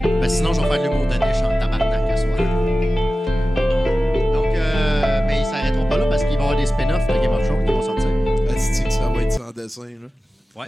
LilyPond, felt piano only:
\new Staff \with { instrumentName = "Felt piano" } { \time 4/4 \key d \minor \tempo 4 = 102 a'4 d''4 e''4 e''4 | a'4. r8 c''8 bes'8 a'8. r16 | r8 e''4 r8 d''2 | c''4 a'4. r4. | }